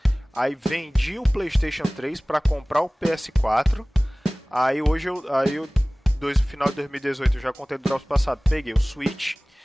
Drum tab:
HH |x-x-x-x-x-x-x-x-|x-x-x-x-x-x-x-x-|x-x-x-x-x-x-x-x-|x-x-x-x-x-x-x-x-|
SD |----o-------o---|----o-------o---|----oo------o---|----o-------o---|
BD |o-----o-o-o-----|o-----o-o-o-----|o-----o-o-o-----|o-----o-o-o-----|